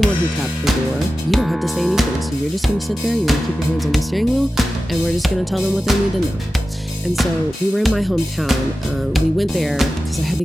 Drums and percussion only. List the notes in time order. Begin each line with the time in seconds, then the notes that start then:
0.03 kick, crash
0.36 hi-hat pedal, open hi-hat
0.68 kick, snare, clap, hi-hat pedal, open hi-hat
0.85 open hi-hat
1.01 floor tom, hi-hat pedal, open hi-hat
1.18 hi-hat pedal
1.34 kick, hi-hat pedal, open hi-hat
1.67 hi-hat pedal, open hi-hat
1.99 kick, snare, clap, hi-hat pedal, open hi-hat
2.15 floor tom
2.32 hi-hat pedal, open hi-hat
2.49 open hi-hat
2.64 kick, hi-hat pedal, open hi-hat
2.80 hi-hat pedal
2.97 hi-hat pedal, open hi-hat
3.29 kick, snare, clap, hi-hat pedal, open hi-hat
3.62 floor tom, hi-hat pedal, open hi-hat
3.78 snare
3.94 kick, hi-hat pedal, open hi-hat
4.27 hi-hat pedal, open hi-hat
4.58 kick, snare, clap, hi-hat pedal, open hi-hat
4.75 floor tom
4.92 hi-hat pedal, open hi-hat
5.24 kick, hi-hat pedal, open hi-hat
5.57 hi-hat pedal, open hi-hat
5.89 kick, snare, clap, hi-hat pedal, open hi-hat
6.22 floor tom, hi-hat pedal, open hi-hat
6.39 snare
6.54 kick, hi-hat pedal, open hi-hat
6.87 hi-hat pedal, open hi-hat
7.19 kick, snare, clap, hi-hat pedal, open hi-hat
7.53 hi-hat pedal, open hi-hat
7.85 kick, hi-hat pedal, open hi-hat
8.18 hi-hat pedal, open hi-hat
8.50 kick, snare, clap, hi-hat pedal, open hi-hat
8.83 floor tom, hi-hat pedal, open hi-hat
9.15 kick, hi-hat pedal, open hi-hat
9.48 hi-hat pedal, open hi-hat
9.80 kick, snare, clap, hi-hat pedal, open hi-hat
9.97 floor tom
10.13 hi-hat pedal, open hi-hat
10.30 open hi-hat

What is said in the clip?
one who tapped her door. You don't have to say anything. So you're just going to sit there. You're going to keep your hands on the steering wheel and we're just going to tell them what they need to know. And so we were in my hometown. Um, we went there because I had to